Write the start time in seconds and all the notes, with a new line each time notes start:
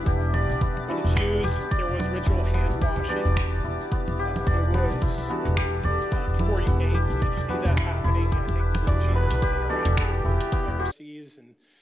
Already playing: E3 G3 B3 D4 E4 F#4 D5
0.04 E1 E3 G3 B3 D4 G4 D5, kick, cabasa
0.08 F#5
0.23 cabasa
0.34 D5, muted conga
0.49 B1, cabasa
0.61 B3, kick, low conga, cabasa
0.77 muted conga, cabasa
0.88 E3 G3 B3 D4 E4 F#4
1.05 E1, cabasa
1.16 B3, finger snap, kick, cabasa
1.33 cabasa
1.44 E1 G4, muted conga
1.61 cabasa
1.71 D5, kick, cabasa
1.88 E1, cabasa
1.99 B3, muted conga, high conga
2.16 cabasa
2.24 E1 E3 G3 B3 D4 E4, kick, cabasa
2.28 F#4
2.44 cabasa
2.54 B3, muted conga
2.70 B1, cabasa
2.82 G4, kick, low conga, cabasa
2.96 muted conga, low conga, cabasa
3.08 E3 G3 B3 D4 F#4 D5
3.25 E1, cabasa
3.36 B3, finger snap, kick, cabasa
3.54 cabasa
3.64 E1 E4
3.81 cabasa
3.92 B3, kick, cabasa
4.08 E1, muted conga, cabasa
4.19 G4
4.36 muted conga, cabasa
4.45 E1 E3 G3 B3 D4 A4 D5 F#5, kick, cabasa
4.64 cabasa
4.74 B3, muted conga
4.90 B1, cabasa
5.02 E4, kick, low conga, cabasa
5.18 muted conga, cabasa
5.28 E3 G3 B3 D4 F#4
5.45 E1, cabasa
5.57 G4, finger snap, kick, cabasa
5.74 cabasa
5.83 E1 D5, muted conga
6.01 cabasa
6.12 B3, kick, cabasa
6.27 E1, cabasa
6.39 E4, muted conga, high conga
6.56 cabasa
6.65 E1 E3 G3 B3 D4 F#5, kick, high conga, cabasa
6.84 cabasa
6.94 G4, muted conga, high conga
7.10 B1, cabasa
7.22 D5, kick, low conga, cabasa
7.37 muted conga, low conga, cabasa
7.49 E3 G3 B3 D4 F#4, high conga
7.65 E1, cabasa
7.76 E4, finger snap, kick, cabasa
7.94 cabasa
8.04 E1 E4
8.21 cabasa
8.32 G4, kick, cabasa
8.48 E1, muted conga, cabasa
8.59 B4
8.75 muted conga, cabasa
8.85 E1 E3 G3 B3 D4 E4 D5, kick, closed hi-hat, cabasa
8.89 F#4
9.04 cabasa
9.15 B3 B4
9.30 B1, closed hi-hat, cabasa
9.42 G4, kick, closed hi-hat, cabasa
9.59 cabasa
9.68 E3 G3 B3 D4 F#4 A4 D5
9.85 E1, closed hi-hat, cabasa
9.97 B3 G4, finger snap, kick, closed hi-hat, cabasa
10.14 cabasa
10.25 E1 E4
10.41 closed hi-hat, cabasa
10.52 B3, kick, closed hi-hat, cabasa
10.68 E1, cabasa
10.79 F#4 G4